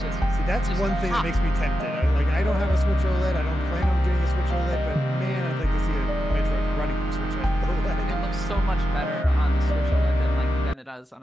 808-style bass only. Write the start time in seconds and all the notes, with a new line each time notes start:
Already playing: F1
0.22 F1
1.34 F1
2.02 C2
2.70 C2
3.83 C2
4.95 C3
5.63 F1
6.08 D#1
6.31 F1
7.44 F1
8.56 F1
9.24 C2
9.92 C2